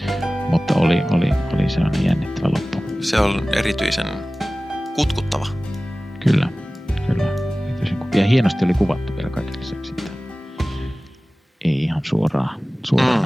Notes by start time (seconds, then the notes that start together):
Already playing: G1 G4
0.08 G3 B3 D4 G4 B4 F5, snare, closed hi-hat
0.22 B4 G5
0.39 G3 B3 D4 G4
0.68 G3 B3 B4 G5, snare, closed hi-hat
0.72 D4 G4
0.84 A4 F5
1.30 C2 C3 G3 C4 E4 G4 E5, kick, closed hi-hat
1.93 G3 C4 E4 G4, snare, closed hi-hat
2.25 C4 E4 G4
2.55 G3 C4 E4 G4, snare, closed hi-hat
2.87 C4 E4 G4
3.17 C2 C3 G3 C4 E4 G4, kick, closed hi-hat
3.47 D5
3.78 G3 C4 E4 G4 E5, closed hi-hat
4.10 C4 E4 G4
4.40 G3 C4 E4 G4 G5, snare, closed hi-hat
4.70 E4 G4 G5
4.74 C4
5.02 G1 C3 G3 C4 E4 G4, kick, closed hi-hat
5.63 G3 C4 E4 G4, closed hi-hat
6.26 G3 C4 E4 G4, snare, closed hi-hat
6.57 C4 E4 G4
6.88 G1 G2 D3 G3 B3 D4 G4, kick, closed hi-hat
7.19 D5
7.50 G3 B3 D4 G4, closed hi-hat
7.81 G3 B3 D4 G4
8.12 G3 B3 D4 G4 F5, snare, closed hi-hat
8.43 G3 B3 D4 G4 G5
8.74 C2 C3 G3 C4 E4 G4, kick, closed hi-hat
9.36 G3 C4 E4 G4, closed hi-hat
9.67 C4 E4 G4
9.98 G3 C4 E4 G4, snare, closed hi-hat
10.29 C4 E4 G4
10.58 C2 C3 G3 C4 E4 G4 C6, snare, floor tom, crash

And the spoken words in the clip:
mutta oli, oli, oli sellainen jännittävä loppu. Se on erityisen kutkuttava. Kyllä, kyllä. Erityisen kut- ja hienosti oli kuvattu vielä kaiken lisäksi, että ei ihan suoraan, suoraan mm.